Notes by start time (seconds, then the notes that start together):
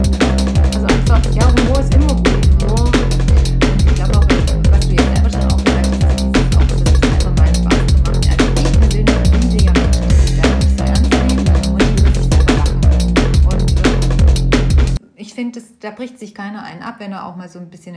Already playing: C2
0.04 kick, closed hi-hat, tambourine
0.13 snare, tambourine
0.21 snare, closed hi-hat
0.30 cross-stick
0.38 snare, closed hi-hat, tambourine
0.47 cross-stick, snare
0.55 kick, closed hi-hat
0.64 cross-stick, snare
0.72 closed hi-hat, tambourine
0.90 F1, snare, closed hi-hat
1.07 kick, closed hi-hat, tambourine
1.15 snare
1.24 closed hi-hat, open hi-hat
1.32 tambourine
1.41 kick, snare, closed hi-hat, tambourine
1.49 cross-stick, tambourine
1.58 snare, closed hi-hat
1.66 kick, cross-stick, snare
1.75 F1, closed hi-hat, tambourine
1.92 A#1, kick, closed hi-hat
2.00 snare
2.09 closed hi-hat, tambourine
2.17 closed hi-hat
2.26 F1, snare, closed hi-hat
2.34 cross-stick
2.43 kick, closed hi-hat, tambourine
2.51 closed hi-hat
2.60 closed hi-hat
2.68 closed hi-hat, tambourine
2.77 kick, closed hi-hat, tambourine
2.86 snare, tambourine
2.94 snare, closed hi-hat
3.03 cross-stick
3.11 snare, closed hi-hat, tambourine
3.20 cross-stick, snare
3.28 kick, closed hi-hat
3.37 cross-stick, snare
3.45 closed hi-hat, tambourine
3.62 F1, snare, closed hi-hat
3.79 kick, closed hi-hat, tambourine
3.88 snare
3.96 closed hi-hat, open hi-hat
4.05 tambourine
4.13 kick, closed hi-hat, tambourine
4.22 cross-stick, tambourine
4.30 snare, closed hi-hat
4.39 kick, cross-stick, snare
4.47 G#1, closed hi-hat, tambourine
4.64 F1, kick, closed hi-hat
4.73 snare
4.82 closed hi-hat, tambourine
4.90 closed hi-hat
4.99 C2, snare, closed hi-hat
5.07 cross-stick
5.16 kick, closed hi-hat, tambourine
5.24 closed hi-hat
5.33 closed hi-hat
5.41 closed hi-hat, tambourine
5.50 kick, closed hi-hat, tambourine
5.58 snare, tambourine
5.67 snare, closed hi-hat
5.75 cross-stick
5.84 snare, closed hi-hat, tambourine
5.92 cross-stick, snare
6.01 kick, closed hi-hat
6.09 cross-stick, snare
6.18 closed hi-hat, tambourine
6.35 F1, snare, closed hi-hat
6.52 kick, closed hi-hat, tambourine
6.61 snare
6.69 closed hi-hat, open hi-hat
6.78 tambourine
6.86 kick, snare, closed hi-hat, tambourine
6.95 cross-stick, tambourine
7.03 snare, closed hi-hat
7.12 kick, cross-stick, snare
7.20 F1, closed hi-hat, tambourine
7.37 A#1, kick, closed hi-hat
7.46 snare
7.54 closed hi-hat, tambourine
7.63 closed hi-hat
7.71 F1, snare, closed hi-hat
7.80 cross-stick
7.88 kick, closed hi-hat, tambourine
7.97 closed hi-hat
8.05 closed hi-hat
8.14 closed hi-hat, tambourine
8.22 kick, closed hi-hat, tambourine
8.31 snare, tambourine
8.39 snare, closed hi-hat
8.48 cross-stick
8.57 snare, closed hi-hat, tambourine
8.65 cross-stick, snare, closed hi-hat
8.74 kick, closed hi-hat
8.82 cross-stick, snare
8.91 closed hi-hat, tambourine
9.08 A#1, snare, closed hi-hat
9.16 cross-stick
9.25 kick, closed hi-hat, tambourine
9.33 snare
9.42 closed hi-hat, open hi-hat
9.50 tambourine
9.59 kick, closed hi-hat, tambourine
9.67 cross-stick, tambourine
9.76 snare, closed hi-hat
9.84 kick, cross-stick, closed hi-hat
9.93 closed hi-hat, tambourine
10.01 snare
10.10 F1, kick, closed hi-hat, crash
10.19 snare
10.27 closed hi-hat, tambourine
10.36 closed hi-hat
10.44 C2, snare, closed hi-hat
10.53 cross-stick
10.61 kick, closed hi-hat, tambourine
10.70 closed hi-hat
10.78 closed hi-hat
10.87 closed hi-hat, tambourine
10.95 kick, closed hi-hat, tambourine
11.04 snare, tambourine
11.12 snare, closed hi-hat
11.21 cross-stick
11.29 snare, closed hi-hat, tambourine
11.38 cross-stick, snare
11.46 kick, closed hi-hat
11.55 cross-stick, snare
11.63 closed hi-hat, tambourine
11.80 F1, snare, closed hi-hat
11.97 kick, closed hi-hat, tambourine
12.06 snare
12.15 closed hi-hat, open hi-hat
12.23 tambourine
12.32 kick, snare, closed hi-hat, tambourine
12.40 cross-stick, tambourine
12.49 snare, closed hi-hat
12.57 kick, cross-stick, snare
12.66 F1, closed hi-hat, tambourine
12.83 A#1, kick, closed hi-hat
12.91 snare
13.00 closed hi-hat, tambourine
13.08 closed hi-hat
13.17 F1, snare, closed hi-hat
13.25 cross-stick
13.34 kick, closed hi-hat, tambourine
13.42 closed hi-hat
13.51 closed hi-hat
13.59 closed hi-hat, tambourine
13.68 kick, closed hi-hat, tambourine
13.76 snare, tambourine
13.85 snare, closed hi-hat
13.93 cross-stick
14.02 snare, closed hi-hat, tambourine
14.11 cross-stick, snare
14.19 kick, closed hi-hat
14.28 cross-stick, snare
14.36 closed hi-hat, tambourine
14.53 F1, snare, closed hi-hat
14.70 kick, closed hi-hat, tambourine
14.79 snare
14.87 closed hi-hat, open hi-hat